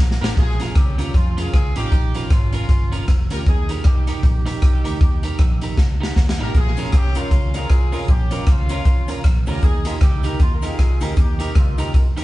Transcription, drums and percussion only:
0.11 snare
0.24 snare
0.37 kick, closed hi-hat
0.60 closed hi-hat
0.75 kick, cross-stick, closed hi-hat
0.99 closed hi-hat
1.14 kick, closed hi-hat
1.38 closed hi-hat
1.54 kick, cross-stick, closed hi-hat
1.76 closed hi-hat
1.92 kick, closed hi-hat
2.15 closed hi-hat
2.30 kick, cross-stick, closed hi-hat
2.53 closed hi-hat
2.69 kick, closed hi-hat
2.92 closed hi-hat
3.08 kick, cross-stick, closed hi-hat
3.30 closed hi-hat
3.46 kick, closed hi-hat
3.69 closed hi-hat
3.84 kick, cross-stick, closed hi-hat
4.07 closed hi-hat
4.23 kick, closed hi-hat
4.46 cross-stick, closed hi-hat
4.62 kick, cross-stick, closed hi-hat
4.85 closed hi-hat
5.01 kick, closed hi-hat
5.23 closed hi-hat
5.39 kick, cross-stick, closed hi-hat
5.61 closed hi-hat
5.78 kick, snare
6.03 snare
6.16 kick, snare
6.29 snare
6.54 kick, closed hi-hat, cabasa
6.77 closed hi-hat, cabasa
6.85 cross-stick
6.92 kick, cross-stick, closed hi-hat, cabasa
7.15 closed hi-hat, cabasa
7.31 kick, closed hi-hat, cabasa
7.54 closed hi-hat, cabasa
7.70 kick, cross-stick, closed hi-hat, cabasa
7.92 open hi-hat, cabasa
8.08 kick, closed hi-hat, cabasa
8.31 closed hi-hat, cabasa
8.47 kick, cross-stick, closed hi-hat, cabasa
8.69 closed hi-hat, cabasa
8.85 kick, closed hi-hat, cabasa
9.08 closed hi-hat, cabasa
9.24 kick, cross-stick, closed hi-hat, cabasa
9.46 open hi-hat, cabasa
9.62 kick, closed hi-hat, cabasa
9.85 closed hi-hat, cabasa
10.01 kick, cross-stick, closed hi-hat, cabasa
10.23 closed hi-hat, cabasa
10.39 kick, closed hi-hat, cabasa
10.62 closed hi-hat, cabasa
10.78 kick, cross-stick, closed hi-hat, cabasa
11.01 closed hi-hat, cabasa
11.16 kick, closed hi-hat, cabasa
11.40 closed hi-hat, cabasa
11.55 kick, cross-stick, closed hi-hat, cabasa
11.78 closed hi-hat, cabasa
11.94 kick, closed hi-hat, cabasa
12.17 cross-stick, closed hi-hat, cabasa

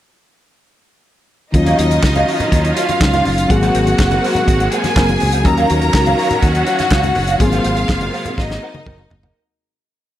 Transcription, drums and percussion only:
1.54 kick, closed hi-hat
1.66 closed hi-hat, muted conga, high conga
1.79 closed hi-hat
1.90 closed hi-hat, high conga
2.03 kick, snare, clap
2.15 closed hi-hat, high conga
2.28 open hi-hat
2.40 closed hi-hat, high conga, low conga
2.52 kick, closed hi-hat, muted conga
2.65 closed hi-hat, muted conga
2.77 closed hi-hat
2.89 closed hi-hat, high conga
3.01 kick, snare, clap, muted conga
3.14 closed hi-hat, muted conga, high conga
3.25 open hi-hat, low conga
3.38 closed hi-hat
3.50 kick, closed hi-hat
3.62 closed hi-hat, high conga
3.75 closed hi-hat
3.87 closed hi-hat, high conga
3.99 kick, snare, clap
4.11 closed hi-hat, muted conga, high conga
4.24 open hi-hat
4.35 closed hi-hat, high conga, low conga
4.48 kick, closed hi-hat, muted conga
4.60 closed hi-hat, muted conga
4.72 closed hi-hat
4.84 snare, closed hi-hat, high conga
4.96 kick, snare, clap
5.09 closed hi-hat, high conga
5.20 open hi-hat, low conga
5.32 closed hi-hat
5.45 kick, closed hi-hat
5.57 closed hi-hat, high conga
5.70 closed hi-hat
5.81 closed hi-hat, high conga
5.94 kick, snare, clap
6.06 closed hi-hat, high conga
6.19 open hi-hat
6.31 closed hi-hat, high conga, low conga
6.42 kick, closed hi-hat, muted conga
6.55 closed hi-hat, muted conga
6.66 closed hi-hat
6.79 snare, closed hi-hat, high conga
6.91 kick, snare, clap
7.03 closed hi-hat, muted conga, high conga
7.15 open hi-hat, low conga
7.27 closed hi-hat
7.40 kick, closed hi-hat, muted conga
7.52 closed hi-hat, muted conga, high conga
7.64 closed hi-hat
7.76 closed hi-hat, high conga
7.89 kick, snare, clap
8.01 closed hi-hat, muted conga, high conga
8.14 open hi-hat
8.25 closed hi-hat, high conga, low conga
8.38 kick, snare, muted conga
8.50 snare, muted conga
8.75 high tom, high conga
8.86 kick, mid tom
8.98 muted conga, high conga
9.10 floor tom, low conga
9.23 floor tom

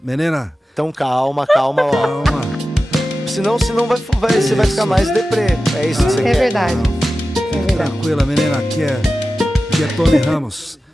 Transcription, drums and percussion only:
2.26 kick, hi-hat pedal, ride
2.43 ride
2.59 hi-hat pedal
2.77 kick, ride
2.93 snare, hi-hat pedal, ride
3.11 ride
3.27 hi-hat pedal
3.44 ride
3.61 kick, hi-hat pedal, ride
3.79 ride
3.95 hi-hat pedal
4.12 kick, ride
4.29 snare, hi-hat pedal, ride
4.47 ride
4.63 kick, snare, hi-hat pedal
4.81 ride
4.97 kick, hi-hat pedal, ride
5.15 snare, ride
5.31 hi-hat pedal
5.48 kick, ride
5.66 snare, hi-hat pedal, ride
5.83 ride
6.00 kick, hi-hat pedal
6.17 ride
6.34 kick, hi-hat pedal, ride
6.50 ride
6.68 hi-hat pedal
6.85 kick, ride
7.01 snare, hi-hat pedal, ride
7.19 ride
7.35 hi-hat pedal
7.53 ride
7.69 kick, hi-hat pedal, ride
7.86 ride
8.03 hi-hat pedal
8.20 kick, ride
8.36 snare, hi-hat pedal, ride
8.54 ride
8.70 hi-hat pedal
8.88 ride
9.04 kick, hi-hat pedal, ride
9.22 ride
9.38 hi-hat pedal
9.55 kick, ride
9.72 snare, hi-hat pedal, ride
9.90 ride
10.05 kick, hi-hat pedal
10.23 ride

